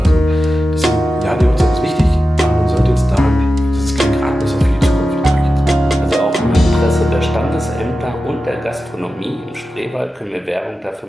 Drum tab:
CC |----------------|----------------|x---------------|
RD |x-x-x-xxx-x-x-xx|x-x-x-xxx-x-x-xx|----------------|
SD |----o-------o---|----o---o-o-oooo|----------------|
BD |o------oo-o-----|-------oo-------|o---------------|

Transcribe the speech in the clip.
Also deswegen, ja, die Hochzeit ist wichtig, aber man sollte jetzt daran das ist kein Gradmesser für die Zukunft, sage ich jetzt mal. Ne? Also auch im Interesse der Standesämter und der Gastronomie im Spreewald können wir Werbung dafür